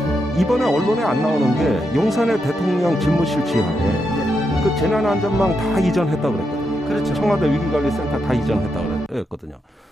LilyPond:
<<
  \new Staff \with { instrumentName = "Violin section" } { \time 6/8 \key d \major \tempo 4. = 80 d''4 b''8 a''4 fis''8 | e''8 d''8 e''8 d''4 d''8~ | d''4 b''8 a''4 g''8 | fis''8 e''8 fis''8 e''4 r8 |
d''2.~ | d''2. | }
  \new Staff \with { instrumentName = "Violin section" } { \time 6/8 \key d \major r8 <fis' c''>4. <fis' c''>4 | <g' bes'>8 <g' bes'>4. <g' bes'>4 | r8 <fis' a'>4 <g' a'>8 <g' a'>4 | r8 <fis' a'>4 <g' a'>8 <g' a'>4 |
<fis' a'>2.~ | <fis' a'>2. | }
  \new Staff \with { instrumentName = "Harp" } { \time 6/8 \key d \major << { r2. | r2. | r2. | r2. |
<d d' fis' a' fis''>2.~ | <d d' fis' a' fis''>2. | } \\ { <d a d' fis' a' c''>2. | <d d' g' bes'>2. | <d d' fis' a'>4. <e cis' g' a'>4. | <d d' fis' a'>4. <a, cis' g' a'>4.~ |
<a, cis' g' a'>2.~ | <a, cis' g' a'>2. | } >> }
  \new Staff \with { instrumentName = "Viola section" } { \time 6/8 \key d \major r8 <a d'>4. <a d'>4 | <g d'>8 <g d'>4. <g d'>4 | r8 <a d'>4 <a cis'>8 <a cis'>4 | r8 <a d'>4 <a cis'>8 <a cis'>4 |
<a d'>2.~ | <a d'>2. | }
  \new Staff \with { instrumentName = "Cello section" } { \clef bass \time 6/8 \key d \major d4. d4. | d4. d4. | d4. e,4. | d,4. a,4. |
d2.~ | d2. | }
  \new Staff \with { instrumentName = "Double bass section" } { \clef bass \time 6/8 \key d \major d,4 r2 | d,4 r2 | d,4 r8 e,,4 r8 | d,4 r8 a,,4 r8 |
d,2.~ | d,2. | }
>>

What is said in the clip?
이번에 언론에 안 나오는 게 용산의 대통령 집무실 지하에 예. 그 재난안전망 다 이전했다 그랬거든요. 그렇죠. 청와대 위기관리센터 다 이전했다 그랬거든요.